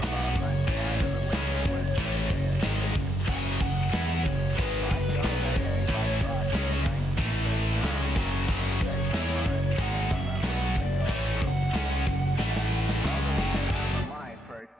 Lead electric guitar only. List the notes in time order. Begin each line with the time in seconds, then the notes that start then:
0.07 F#5
0.40 C#5
0.71 C#5
1.03 C#5
3.29 G#5
3.62 F#5
4.23 C#5
4.56 B4
4.89 B4
5.55 C#5
8.82 C#5
9.82 F#5
10.14 E5
10.47 F#5
10.81 D5
11.14 C#5
11.47 F#5
13.69 A5